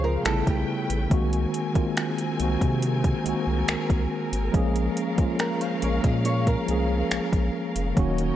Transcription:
Already playing: C#2 C#3 F3 G#3 C4 F4 G#4 C5 F5
0.04 F4 G#4 A#4
0.23 A1 C3 G3 A3 B3 C#4 A4 B4 G5, finger snap, closed hi-hat
0.28 C#3 E4
0.47 B1 G4, kick, closed hi-hat
0.90 A1, closed hi-hat
1.09 C2 D#3 G#3 A#3 C4 G#4 A#4 G#5, kick, closed hi-hat
1.14 F#4
1.33 closed hi-hat
1.54 closed hi-hat
1.73 D#3 G#3 A#3 C4, kick, closed hi-hat
1.78 F4
1.97 finger snap, closed hi-hat
2.18 closed hi-hat
2.38 C2 D#3 G#3 A#3 C4, closed hi-hat
2.42 F#4
2.61 C3, kick, closed hi-hat
2.83 closed hi-hat
3.04 kick, closed hi-hat
3.23 C2 D#3 G#3 A#3 C4, closed hi-hat
3.28 F#4
3.47 C2
3.68 C2, finger snap, closed hi-hat
3.90 C2, kick, closed hi-hat
4.32 G#1, closed hi-hat
4.51 A#1 F3 G#3 A#3 C#4 F5, kick, closed hi-hat
4.56 G#4
4.76 closed hi-hat
4.97 closed hi-hat
5.16 F3 G#3 A#3 C#4, kick, closed hi-hat
5.21 F4
5.39 A#4, finger snap, closed hi-hat
5.61 C5, closed hi-hat
5.80 A#1 F3 G#3 A#3 C#4 C#5, closed hi-hat
5.85 A#4
6.04 A#2 D#5, kick, closed hi-hat
6.25 C#5, closed hi-hat
6.47 A#4, kick, closed hi-hat
6.66 C2 F3 G#3 A#3 C#4, closed hi-hat
6.71 G#4
7.11 A#1, finger snap, closed hi-hat
7.33 A#1, kick, closed hi-hat
7.75 F1, closed hi-hat
7.95 D#1 D#3 F#3 A#3 C#4 D#4 C#5 D#5, kick, closed hi-hat
7.99 F#4
8.18 closed hi-hat

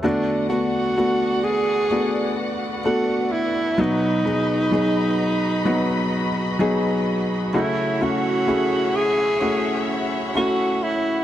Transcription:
0.03 D3 A3 B3 D4 F#4 B4 D5 F#5
0.49 A3 B3 D4 F#4
0.97 A3 B3 D4 F#4
1.44 G#4
1.91 A3 B3 D4 F#4
2.84 A3 B3 D4 F#4 A4
3.32 E4
3.78 B2 F#3 B3 D#4 F#4 D#5 B5
4.25 F#3 B3 D#4 G#4
4.72 F#3 B3 D#4 G#4
5.65 F#3 B3 D#4 F#4
6.59 F#3 B3 D#4 G#4
7.53 C#3 A3 C#4 E4 F#4 C#5 E5 F#5
8.00 A3 C#4 E4 F#4
8.47 A3 C#4 E4 G#4
8.96 G#4
9.41 A3 C#4 E4 F#4
10.35 A3 C#4 E4 F#4
10.83 E4

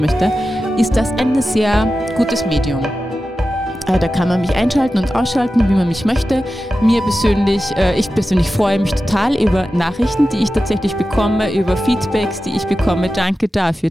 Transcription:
0.07 D3 F#4 A4 D5 F#5, bombo rim, bombo low
0.23 bombo rim
0.35 A3 D4 F#4 A4 D5 F#5
0.49 D5 F#5
0.62 A3 D4 F#4 A4 D5 F#5 G5
0.68 F#5
0.90 A2 D4 A4 D5 F#5, bombo low
1.04 D5 F#5
1.17 A3 D4 F#4 A4 D5 F#5, bombo rim
1.45 A3 D4 F#4 A4 D5 F#5, bombo rim
1.58 D5 F#5
1.71 E3 E4 G4 B4 E5 G5, bombo rim, bombo low
1.99 B3 E4 G4 B4 E5 G5
2.14 E4 B4 G5
2.27 B3 E4 G4 B4 E5 G5, bombo rim
2.54 B2 E4 B4 E5 G5, bombo low
2.68 E4 B4 G5
2.82 B3 E4 G4 B4 E5 G5, bombo rim
2.98 bombo rim
3.10 B3 E4 G4 B4 E5 G5
3.23 E4 B4 G5, bombo rim
3.37 E3 E4 G4 B4 E5 G5 A5, bombo rim, bombo low
3.43 G5
3.53 bombo rim
3.65 B3 E4 G4 B4 E5 G5
3.78 E4 B4 G5
3.92 B3 E4 G4 B4 E5 F#5 G5, bombo rim, bombo low
3.98 E5
4.08 bombo rim
4.20 B2 E4 B4 E5 G5
4.34 E4 B4 G5, bombo rim
4.48 B3 E4 G4 B4 D5 E5 G5, bombo rim, bombo low
4.75 B3 E4 G4 B4 E5 G5
4.89 E4 B4 G5
5.03 B2 E4 G4 B4 C5 E5 G5, bombo rim, bombo low
5.10 B4
5.18 bombo rim
5.30 B3 E4 B4 E5 G5
5.34 G4
5.44 E4 B4 G5
5.59 B3 E4 G4 B4 E5 G5, bombo rim, bombo low
5.63 G4
5.74 bombo rim
5.86 B2 E4 B4 E5 G5
6.00 E4 B4 G5, bombo rim
6.15 B3 E4 G4 B4 E5 G5, bombo rim, bombo low
6.42 B3 E4 G4 B4 E5 G5
6.58 E4 B4 G5
6.71 G2 G4 B4 D5 G5 B5 C6, bombo rim, bombo low
6.77 B5
6.85 bombo rim
6.99 B3 D4 G4 B4 D5 G5 B5
7.12 B4 D5 B5
7.26 B3 D4 G4 B4 D5 G5 A5 B5, bombo rim, bombo low
7.33 G5
7.40 bombo rim
7.54 D3 B4 D5 G5 B5
7.68 B4 D5 B5, bombo rim
7.81 B3 D4 G4 B4 D5 E5 G5 B5, bombo rim, bombo low
8.09 B3 D4 G4 B4 D5 G5 B5
8.23 B4 D5 B5
8.36 D3 G4 B4 D5 G5 B5, bombo rim, bombo low
8.65 B3 D4 G4 B4 D5 G5 B5
8.78 B4 D5 B5
8.92 B3 D4 G4 B4 D5 G5 B5, bombo rim, bombo low
9.19 D3 B4 D5 G5 B5
9.33 B4 D5 B5
9.46 B3 D4 G4 B4 D5 G5 B5, bombo rim, bombo low
9.61 bombo rim
9.74 B3 D4 G4 B4 D5 G5 B5
9.87 B4 D5 B5
10.01 C3 E4 G4 A4 C5 E5 G5 A5, bombo rim, bombo low
10.16 bombo rim
10.29 C4 E4 G4 C5 E5 G5
10.43 E4 C5 G5
10.56 C4 E4 G4 C5 E5 G5, bombo rim, bombo low
10.71 bombo rim
10.84 G2 E4 G4 C5 E5 G5
10.98 E4 C5 G5, bombo rim
11.12 C4 E4 G4 C5 E5 G5, bombo rim, bombo low
11.40 C4 E4 G4 C5 E5 G5
11.56 E4 C5 G5
11.68 G2 E4 G4 A4 C5 E5 G5 A5, bombo rim, bombo low
11.82 bombo rim
11.95 C4 E4 G4 C5 E5 G5
12.10 E4 C5 G5
12.23 C4 E4 G4 C5 E5 G5, bombo rim
12.37 bombo rim
12.52 G2 E4 G4 C5 E5 G5 A5
12.56 G5
12.65 E4 C5 G5, bombo rim
12.79 C4 E4 G4 C5 E5 G5, bombo rim, bombo low
13.06 C4 E4 G4 C5 E5 G5

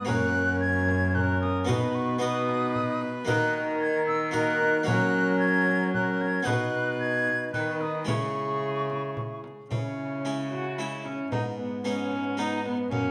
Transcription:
Already playing: G#2
0.05 F#2 A#3 C#4 F#4 A#4 C#5 F#6, frame drum
0.60 G#6
0.89 frame drum
1.14 C#4 A#4 F#6, frame drum
1.41 D#6, frame drum
1.65 B2 B3 D#4 F#4 B4 D#5 B5
1.69 frame drum
1.95 C#6
2.19 B3 D#4 F#4 B4 D#5 D#6
2.49 frame drum
2.76 frame drum
3.02 frame drum
3.25 D#3 A#3 D#4 F#4 A#4 D#5 F#6, frame drum
3.29 D#3
3.81 G#6
4.07 E6, frame drum
4.31 A#3 D#4 F#4 A#4 D#5 F#6, frame drum
4.61 frame drum
4.83 F#3 A#3 F#4 C#5 F#6
4.88 C#4 A#4, frame drum
5.39 G#6
5.67 frame drum
5.94 C#4 A#4 F#6, frame drum
6.21 G#6, frame drum
6.43 B3 D#4 F#4 D#5 F#6
6.47 B2 B4, frame drum
7.00 G#6
7.27 frame drum
7.53 D#3 D#4 B4 F#6, frame drum
7.81 D#6, frame drum
8.05 C#3 G#3 E4 C#5 C#6, frame drum
8.09 G#4
8.90 frame drum
9.17 frame drum
9.44 frame drum
9.71 C#3 C#4 E4 C#5, frame drum
10.25 G#3 C#4 E4
10.52 F#4 F#5, frame drum
10.77 G#3 C#4 E4 E5
11.04 C#4 C#5, frame drum
11.31 G#2 B3 D#4 D#5, frame drum
11.57 B3 B4
11.84 G#3 B3 C#4 D#4 C#5
12.11 frame drum
12.37 G#3 B3 D#4 D#5
12.65 B3 B4, frame drum
12.91 F#2 A#3 C#4 C#5, frame drum

